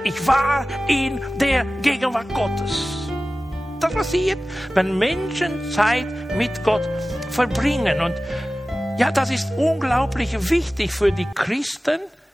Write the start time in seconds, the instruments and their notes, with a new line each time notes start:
Already playing: upright bass D2, steel-string acoustic guitar G2 G3 A4
0.29 upright bass G1, steel-string acoustic guitar G2 B4
0.69 steel-string acoustic guitar G4
1.49 upright bass D2, steel-string acoustic guitar G3
2.30 upright bass G1, steel-string acoustic guitar G4
2.70 upright bass D2, steel-string acoustic guitar D3 E4
3.08 steel-string acoustic guitar F4
3.52 upright bass D2, steel-string acoustic guitar D4
3.90 upright bass A1, steel-string acoustic guitar D4 B4
4.70 steel-string acoustic guitar A4
5.09 upright bass D2, steel-string acoustic guitar D3 B4
5.48 steel-string acoustic guitar D4
5.92 steel-string acoustic guitar D5
6.29 upright bass A1, steel-string acoustic guitar F#3 D5
6.69 steel-string acoustic guitar E3 C5
7.10 upright bass D2, steel-string acoustic guitar D3 D5
7.50 upright bass C2, steel-string acoustic guitar C3 C5
7.90 steel-string acoustic guitar D5
8.28 upright bass C2, steel-string acoustic guitar C5
8.68 upright bass G2, steel-string acoustic guitar G3 E5
9.50 steel-string acoustic guitar A#4
9.89 upright bass C2, steel-string acoustic guitar C3 A#4
11.07 upright bass G2, steel-string acoustic guitar G3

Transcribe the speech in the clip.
ich war in der Gegenwart Gottes. Das passiert, wenn Menschen Zeit mit Gott verbringen. Und ja, das ist unglaublich wichtig für die Christen,